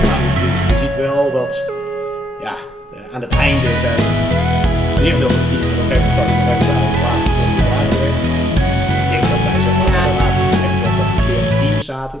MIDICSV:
0, 0, Header, 1, 8, 480
1, 0, Start_track
1, 0, Key_signature, 4, "major"
1, 0, Tempo, 655738
1, 508, Time_signature, 4, 2, 24, 8
1, 8651, End_track
2, 0, Start_track
2, 0, Title_t, "Soft synth lead"
2, 0, Program_c, 0, 80
2, 0, Note_on_c, 0, 76, 92
2, 270, Note_off_c, 0, 76, 0
2, 503, Note_on_c, 0, 73, 110
2, 729, Note_off_c, 0, 73, 0
2, 751, Note_on_c, 0, 73, 105
2, 973, Note_off_c, 0, 73, 0
2, 985, Note_on_c, 0, 73, 100
2, 1232, Note_on_c, 0, 68, 85
2, 1243, Note_off_c, 0, 73, 0
2, 1952, Note_off_c, 0, 68, 0
2, 2442, Note_on_c, 0, 75, 106
2, 2910, Note_on_c, 0, 76, 101
2, 2921, Note_off_c, 0, 75, 0
2, 3162, Note_on_c, 0, 78, 110
2, 3173, Note_off_c, 0, 76, 0
2, 3404, Note_on_c, 0, 76, 100
2, 3415, Note_off_c, 0, 78, 0
2, 3647, Note_on_c, 0, 71, 94
2, 3658, Note_off_c, 0, 76, 0
2, 4119, Note_off_c, 0, 71, 0
2, 4372, Note_on_c, 0, 78, 104
2, 4842, Note_on_c, 0, 80, 110
2, 4853, Note_off_c, 0, 78, 0
2, 5094, Note_on_c, 0, 81, 96
2, 5105, Note_off_c, 0, 80, 0
2, 5330, Note_on_c, 0, 80, 110
2, 5341, Note_off_c, 0, 81, 0
2, 5566, Note_on_c, 0, 75, 88
2, 5577, Note_off_c, 0, 80, 0
2, 6038, Note_off_c, 0, 75, 0
2, 6292, Note_on_c, 0, 78, 122
2, 6765, Note_on_c, 0, 80, 112
2, 6776, Note_off_c, 0, 78, 0
2, 7006, Note_on_c, 0, 81, 104
2, 7017, Note_off_c, 0, 80, 0
2, 7236, Note_on_c, 0, 78, 110
2, 7247, Note_off_c, 0, 81, 0
2, 7716, Note_on_c, 0, 80, 116
2, 7727, Note_off_c, 0, 78, 0
2, 7947, Note_off_c, 0, 80, 0
2, 7951, Note_on_c, 0, 81, 107
2, 8187, Note_on_c, 0, 73, 108
2, 8198, Note_off_c, 0, 81, 0
2, 8651, Note_off_c, 0, 73, 0
2, 8651, End_track
3, 0, Start_track
3, 0, Title_t, "Clean electric guitar"
3, 0, Program_c, 1, 27
3, 33, Note_on_c, 1, 73, 79
3, 263, Note_off_c, 1, 73, 0
3, 266, Note_on_c, 1, 76, 82
3, 507, Note_off_c, 1, 76, 0
3, 2437, Note_on_c, 1, 73, 96
3, 2675, Note_off_c, 1, 73, 0
3, 2678, Note_on_c, 1, 71, 77
3, 2917, Note_on_c, 1, 68, 79
3, 3152, Note_off_c, 1, 71, 0
3, 3152, Note_on_c, 1, 71, 81
3, 3399, Note_off_c, 1, 68, 0
3, 3399, Note_on_c, 1, 68, 82
3, 3636, Note_off_c, 1, 68, 0
3, 3640, Note_off_c, 1, 71, 0
3, 3640, Note_on_c, 1, 71, 86
3, 3868, Note_off_c, 1, 71, 0
3, 3877, Note_on_c, 1, 71, 87
3, 4115, Note_off_c, 1, 71, 0
3, 4119, Note_on_c, 1, 75, 76
3, 4355, Note_off_c, 1, 75, 0
3, 4358, Note_on_c, 1, 73, 93
3, 4595, Note_off_c, 1, 73, 0
3, 4599, Note_on_c, 1, 71, 85
3, 4834, Note_on_c, 1, 68, 92
3, 4835, Note_off_c, 1, 71, 0
3, 5072, Note_off_c, 1, 68, 0
3, 5079, Note_on_c, 1, 71, 80
3, 5314, Note_on_c, 1, 68, 92
3, 5315, Note_off_c, 1, 71, 0
3, 5552, Note_off_c, 1, 68, 0
3, 5552, Note_on_c, 1, 71, 84
3, 5791, Note_off_c, 1, 71, 0
3, 5799, Note_on_c, 1, 71, 86
3, 6034, Note_off_c, 1, 71, 0
3, 6035, Note_on_c, 1, 75, 83
3, 6272, Note_off_c, 1, 75, 0
3, 6273, Note_on_c, 1, 73, 107
3, 6509, Note_off_c, 1, 73, 0
3, 6512, Note_on_c, 1, 71, 91
3, 6750, Note_off_c, 1, 71, 0
3, 6755, Note_on_c, 1, 69, 81
3, 6989, Note_on_c, 1, 73, 80
3, 7235, Note_off_c, 1, 69, 0
3, 7235, Note_on_c, 1, 69, 92
3, 7471, Note_off_c, 1, 69, 0
3, 7477, Note_off_c, 1, 73, 0
3, 7477, Note_on_c, 1, 73, 83
3, 7704, Note_off_c, 1, 73, 0
3, 7713, Note_on_c, 1, 73, 78
3, 7945, Note_off_c, 1, 73, 0
3, 7948, Note_on_c, 1, 76, 82
3, 8189, Note_on_c, 1, 73, 105
3, 8426, Note_off_c, 1, 73, 0
3, 8429, Note_on_c, 1, 71, 88
3, 8651, Note_off_c, 1, 71, 0
3, 8651, Note_off_c, 1, 76, 0
3, 8651, End_track
4, 0, Start_track
4, 0, Title_t, "String machine"
4, 0, Program_c, 2, 50
4, 0, Note_on_c, 2, 73, 81
4, 0, Note_on_c, 2, 78, 75
4, 0, Note_on_c, 2, 81, 77
4, 488, Note_off_c, 2, 81, 0
4, 490, Note_off_c, 2, 73, 0
4, 492, Note_off_c, 2, 78, 0
4, 2431, Note_on_c, 2, 71, 97
4, 2432, Note_on_c, 2, 52, 84
4, 2437, Note_on_c, 2, 64, 79
4, 2440, Note_on_c, 2, 56, 74
4, 4333, Note_off_c, 2, 71, 0
4, 4364, Note_on_c, 2, 73, 91
4, 6240, Note_off_c, 2, 52, 0
4, 6243, Note_off_c, 2, 64, 0
4, 6245, Note_off_c, 2, 56, 0
4, 6256, Note_off_c, 2, 73, 0
4, 6260, Note_on_c, 2, 66, 79
4, 6260, Note_on_c, 2, 76, 92
4, 6261, Note_on_c, 2, 54, 92
4, 6265, Note_on_c, 2, 69, 85
4, 8160, Note_off_c, 2, 76, 0
4, 8161, Note_off_c, 2, 54, 0
4, 8161, Note_off_c, 2, 66, 0
4, 8163, Note_off_c, 2, 69, 0
4, 8179, Note_on_c, 2, 73, 90
4, 8183, Note_on_c, 2, 64, 76
4, 8187, Note_on_c, 2, 57, 86
4, 8651, Note_off_c, 2, 57, 0
4, 8651, Note_off_c, 2, 64, 0
4, 8651, Note_off_c, 2, 73, 0
4, 8651, End_track
5, 0, Start_track
5, 0, Title_t, "Overdriven electric guitar"
5, 0, Program_c, 3, 29
5, 19, Note_on_c, 3, 54, 100
5, 31, Note_on_c, 3, 57, 106
5, 36, Note_on_c, 3, 61, 96
5, 45, Note_on_c, 3, 66, 102
5, 131, Note_off_c, 3, 66, 0
5, 140, Note_on_c, 3, 66, 71
5, 145, Note_off_c, 3, 61, 0
5, 154, Note_on_c, 3, 61, 63
5, 157, Note_off_c, 3, 57, 0
5, 166, Note_on_c, 3, 57, 61
5, 255, Note_off_c, 3, 54, 0
5, 264, Note_on_c, 3, 54, 75
5, 266, Note_off_c, 3, 57, 0
5, 275, Note_off_c, 3, 61, 0
5, 275, Note_on_c, 3, 57, 74
5, 282, Note_off_c, 3, 66, 0
5, 284, Note_on_c, 3, 61, 78
5, 291, Note_on_c, 3, 66, 84
5, 492, Note_off_c, 3, 54, 0
5, 497, Note_off_c, 3, 57, 0
5, 502, Note_off_c, 3, 61, 0
5, 505, Note_off_c, 3, 66, 0
5, 8651, End_track
6, 0, Start_track
6, 0, Title_t, "Distorted electric guitar"
6, 0, Program_c, 4, 30
6, 20, Note_on_c, 4, 42, 94
6, 31, Note_on_c, 4, 49, 96
6, 42, Note_on_c, 4, 54, 111
6, 248, Note_off_c, 4, 42, 0
6, 256, Note_on_c, 4, 42, 82
6, 261, Note_off_c, 4, 49, 0
6, 270, Note_on_c, 4, 49, 84
6, 274, Note_off_c, 4, 54, 0
6, 283, Note_on_c, 4, 54, 95
6, 367, Note_off_c, 4, 54, 0
6, 376, Note_on_c, 4, 54, 80
6, 397, Note_off_c, 4, 49, 0
6, 406, Note_on_c, 4, 49, 62
6, 488, Note_off_c, 4, 42, 0
6, 488, Note_off_c, 4, 54, 0
6, 503, Note_off_c, 4, 49, 0
6, 2423, Note_on_c, 4, 40, 82
6, 2438, Note_on_c, 4, 47, 88
6, 2447, Note_on_c, 4, 52, 100
6, 2898, Note_off_c, 4, 40, 0
6, 2901, Note_on_c, 4, 40, 81
6, 2907, Note_off_c, 4, 47, 0
6, 2915, Note_on_c, 4, 47, 86
6, 2927, Note_off_c, 4, 52, 0
6, 2930, Note_on_c, 4, 52, 97
6, 3143, Note_off_c, 4, 52, 0
6, 3146, Note_on_c, 4, 52, 74
6, 3160, Note_off_c, 4, 47, 0
6, 3169, Note_on_c, 4, 47, 57
6, 3623, Note_off_c, 4, 52, 0
6, 3626, Note_on_c, 4, 52, 70
6, 3640, Note_off_c, 4, 47, 0
6, 3649, Note_on_c, 4, 47, 66
6, 3860, Note_off_c, 4, 40, 0
6, 3863, Note_on_c, 4, 40, 80
6, 3868, Note_off_c, 4, 47, 0
6, 3877, Note_on_c, 4, 47, 87
6, 3886, Note_off_c, 4, 52, 0
6, 3889, Note_on_c, 4, 52, 102
6, 4341, Note_off_c, 4, 40, 0
6, 4349, Note_on_c, 4, 40, 86
6, 4356, Note_off_c, 4, 47, 0
6, 4365, Note_on_c, 4, 47, 99
6, 4374, Note_off_c, 4, 52, 0
6, 4377, Note_on_c, 4, 52, 105
6, 4822, Note_off_c, 4, 40, 0
6, 4830, Note_on_c, 4, 40, 81
6, 4835, Note_off_c, 4, 47, 0
6, 4843, Note_on_c, 4, 47, 90
6, 4853, Note_off_c, 4, 52, 0
6, 4856, Note_on_c, 4, 52, 97
6, 5066, Note_off_c, 4, 52, 0
6, 5069, Note_on_c, 4, 52, 72
6, 5086, Note_off_c, 4, 47, 0
6, 5095, Note_on_c, 4, 47, 60
6, 5310, Note_off_c, 4, 40, 0
6, 5542, Note_off_c, 4, 52, 0
6, 5545, Note_on_c, 4, 52, 72
6, 5556, Note_off_c, 4, 47, 0
6, 5565, Note_on_c, 4, 47, 55
6, 5781, Note_on_c, 4, 40, 86
6, 5784, Note_off_c, 4, 47, 0
6, 5793, Note_on_c, 4, 47, 83
6, 5803, Note_off_c, 4, 52, 0
6, 5806, Note_on_c, 4, 52, 102
6, 6250, Note_off_c, 4, 40, 0
6, 6256, Note_off_c, 4, 47, 0
6, 6259, Note_on_c, 4, 42, 89
6, 6275, Note_on_c, 4, 49, 94
6, 6279, Note_off_c, 4, 52, 0
6, 6282, Note_on_c, 4, 54, 99
6, 6733, Note_off_c, 4, 42, 0
6, 6742, Note_on_c, 4, 42, 91
6, 6745, Note_off_c, 4, 49, 0
6, 6754, Note_on_c, 4, 49, 94
6, 6758, Note_off_c, 4, 54, 0
6, 6767, Note_on_c, 4, 54, 96
6, 6967, Note_off_c, 4, 54, 0
6, 6976, Note_on_c, 4, 54, 76
6, 6995, Note_off_c, 4, 49, 0
6, 7004, Note_on_c, 4, 49, 61
6, 7224, Note_off_c, 4, 42, 0
6, 7444, Note_off_c, 4, 54, 0
6, 7453, Note_on_c, 4, 54, 72
6, 7467, Note_off_c, 4, 49, 0
6, 7475, Note_on_c, 4, 49, 70
6, 7693, Note_on_c, 4, 42, 78
6, 7699, Note_off_c, 4, 49, 0
6, 7708, Note_off_c, 4, 54, 0
6, 7708, Note_on_c, 4, 49, 80
6, 7717, Note_on_c, 4, 54, 96
6, 8164, Note_off_c, 4, 42, 0
6, 8167, Note_off_c, 4, 49, 0
6, 8170, Note_on_c, 4, 45, 92
6, 8176, Note_off_c, 4, 54, 0
6, 8185, Note_on_c, 4, 52, 83
6, 8193, Note_on_c, 4, 57, 92
6, 8646, Note_off_c, 4, 45, 0
6, 8651, Note_off_c, 4, 52, 0
6, 8651, Note_off_c, 4, 57, 0
6, 8651, End_track
7, 0, Start_track
7, 0, Title_t, "Picked electric bass"
7, 0, Program_c, 5, 34
7, 22, Note_on_c, 5, 37, 86
7, 237, Note_off_c, 5, 37, 0
7, 264, Note_on_c, 5, 30, 89
7, 479, Note_off_c, 5, 30, 0
7, 2433, Note_on_c, 5, 28, 93
7, 2616, Note_off_c, 5, 28, 0
7, 2680, Note_on_c, 5, 28, 96
7, 2861, Note_off_c, 5, 28, 0
7, 2917, Note_on_c, 5, 32, 88
7, 3099, Note_off_c, 5, 32, 0
7, 3156, Note_on_c, 5, 28, 83
7, 3338, Note_off_c, 5, 28, 0
7, 3397, Note_on_c, 5, 28, 90
7, 3579, Note_off_c, 5, 28, 0
7, 3638, Note_on_c, 5, 28, 90
7, 3819, Note_off_c, 5, 28, 0
7, 3873, Note_on_c, 5, 28, 88
7, 4056, Note_off_c, 5, 28, 0
7, 4115, Note_on_c, 5, 28, 82
7, 4297, Note_off_c, 5, 28, 0
7, 4357, Note_on_c, 5, 28, 96
7, 4539, Note_off_c, 5, 28, 0
7, 4595, Note_on_c, 5, 28, 95
7, 4777, Note_off_c, 5, 28, 0
7, 4833, Note_on_c, 5, 28, 100
7, 5016, Note_off_c, 5, 28, 0
7, 5072, Note_on_c, 5, 28, 84
7, 5255, Note_off_c, 5, 28, 0
7, 5317, Note_on_c, 5, 28, 91
7, 5498, Note_off_c, 5, 28, 0
7, 5555, Note_on_c, 5, 32, 96
7, 5737, Note_off_c, 5, 32, 0
7, 5788, Note_on_c, 5, 28, 93
7, 5972, Note_off_c, 5, 28, 0
7, 6025, Note_on_c, 5, 40, 99
7, 6211, Note_off_c, 5, 40, 0
7, 6271, Note_on_c, 5, 30, 101
7, 6454, Note_off_c, 5, 30, 0
7, 6506, Note_on_c, 5, 30, 102
7, 6690, Note_off_c, 5, 30, 0
7, 6749, Note_on_c, 5, 33, 96
7, 6932, Note_off_c, 5, 33, 0
7, 6980, Note_on_c, 5, 30, 80
7, 7167, Note_off_c, 5, 30, 0
7, 7228, Note_on_c, 5, 30, 97
7, 7411, Note_off_c, 5, 30, 0
7, 7468, Note_on_c, 5, 30, 99
7, 7650, Note_off_c, 5, 30, 0
7, 7706, Note_on_c, 5, 30, 89
7, 7889, Note_off_c, 5, 30, 0
7, 7944, Note_on_c, 5, 32, 88
7, 8127, Note_off_c, 5, 32, 0
7, 8187, Note_on_c, 5, 33, 96
7, 8369, Note_off_c, 5, 33, 0
7, 8423, Note_on_c, 5, 33, 90
7, 8606, Note_off_c, 5, 33, 0
7, 8651, End_track
8, 0, Start_track
8, 0, Title_t, "Drums"
8, 20, Note_on_c, 9, 46, 55
8, 26, Note_on_c, 9, 38, 104
8, 94, Note_off_c, 9, 46, 0
8, 99, Note_off_c, 9, 38, 0
8, 390, Note_on_c, 9, 38, 31
8, 463, Note_off_c, 9, 38, 0
8, 508, Note_on_c, 9, 49, 92
8, 509, Note_on_c, 9, 36, 99
8, 582, Note_off_c, 9, 36, 0
8, 582, Note_off_c, 9, 49, 0
8, 2434, Note_on_c, 9, 49, 121
8, 2434, Note_on_c, 9, 57, 81
8, 2435, Note_on_c, 9, 36, 116
8, 2508, Note_off_c, 9, 36, 0
8, 2508, Note_off_c, 9, 49, 0
8, 2508, Note_off_c, 9, 57, 0
8, 2674, Note_on_c, 9, 57, 66
8, 2747, Note_off_c, 9, 57, 0
8, 2913, Note_on_c, 9, 57, 74
8, 2918, Note_on_c, 9, 38, 113
8, 2986, Note_off_c, 9, 57, 0
8, 2991, Note_off_c, 9, 38, 0
8, 3160, Note_on_c, 9, 57, 59
8, 3234, Note_off_c, 9, 57, 0
8, 3397, Note_on_c, 9, 36, 118
8, 3397, Note_on_c, 9, 57, 87
8, 3470, Note_off_c, 9, 36, 0
8, 3470, Note_off_c, 9, 57, 0
8, 3637, Note_on_c, 9, 36, 82
8, 3637, Note_on_c, 9, 57, 54
8, 3710, Note_off_c, 9, 57, 0
8, 3711, Note_off_c, 9, 36, 0
8, 3876, Note_on_c, 9, 57, 75
8, 3881, Note_on_c, 9, 38, 112
8, 3949, Note_off_c, 9, 57, 0
8, 3954, Note_off_c, 9, 38, 0
8, 4119, Note_on_c, 9, 57, 64
8, 4192, Note_off_c, 9, 57, 0
8, 4356, Note_on_c, 9, 57, 82
8, 4357, Note_on_c, 9, 36, 111
8, 4429, Note_off_c, 9, 57, 0
8, 4430, Note_off_c, 9, 36, 0
8, 4596, Note_on_c, 9, 57, 67
8, 4669, Note_off_c, 9, 57, 0
8, 4836, Note_on_c, 9, 57, 85
8, 4841, Note_on_c, 9, 38, 107
8, 4909, Note_off_c, 9, 57, 0
8, 4914, Note_off_c, 9, 38, 0
8, 5078, Note_on_c, 9, 57, 71
8, 5151, Note_off_c, 9, 57, 0
8, 5317, Note_on_c, 9, 36, 110
8, 5317, Note_on_c, 9, 57, 89
8, 5390, Note_off_c, 9, 36, 0
8, 5390, Note_off_c, 9, 57, 0
8, 5556, Note_on_c, 9, 36, 80
8, 5558, Note_on_c, 9, 57, 62
8, 5629, Note_off_c, 9, 36, 0
8, 5631, Note_off_c, 9, 57, 0
8, 5792, Note_on_c, 9, 57, 78
8, 5797, Note_on_c, 9, 38, 103
8, 5865, Note_off_c, 9, 57, 0
8, 5870, Note_off_c, 9, 38, 0
8, 6033, Note_on_c, 9, 57, 71
8, 6106, Note_off_c, 9, 57, 0
8, 6270, Note_on_c, 9, 57, 86
8, 6272, Note_on_c, 9, 36, 110
8, 6343, Note_off_c, 9, 57, 0
8, 6345, Note_off_c, 9, 36, 0
8, 6514, Note_on_c, 9, 57, 69
8, 6587, Note_off_c, 9, 57, 0
8, 6751, Note_on_c, 9, 57, 78
8, 6757, Note_on_c, 9, 38, 108
8, 6825, Note_off_c, 9, 57, 0
8, 6830, Note_off_c, 9, 38, 0
8, 6990, Note_on_c, 9, 57, 65
8, 7063, Note_off_c, 9, 57, 0
8, 7225, Note_on_c, 9, 57, 74
8, 7229, Note_on_c, 9, 36, 114
8, 7298, Note_off_c, 9, 57, 0
8, 7302, Note_off_c, 9, 36, 0
8, 7467, Note_on_c, 9, 57, 56
8, 7468, Note_on_c, 9, 36, 85
8, 7540, Note_off_c, 9, 57, 0
8, 7541, Note_off_c, 9, 36, 0
8, 7702, Note_on_c, 9, 57, 77
8, 7707, Note_on_c, 9, 38, 111
8, 7775, Note_off_c, 9, 57, 0
8, 7780, Note_off_c, 9, 38, 0
8, 7941, Note_on_c, 9, 57, 64
8, 8014, Note_off_c, 9, 57, 0
8, 8183, Note_on_c, 9, 57, 80
8, 8186, Note_on_c, 9, 36, 116
8, 8256, Note_off_c, 9, 57, 0
8, 8259, Note_off_c, 9, 36, 0
8, 8424, Note_on_c, 9, 57, 69
8, 8498, Note_off_c, 9, 57, 0
8, 8651, End_track
0, 0, End_of_file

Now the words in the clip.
Dus Ja. je, je, je ziet wel dat ja, aan het einde zijn merendeel van de teams. Want op een gegeven moment zat ik nog even bij de laatste post in Barendrecht. En ik denk dat wij zeg maar Ja. bij de laatste 35, 40 teams zaten.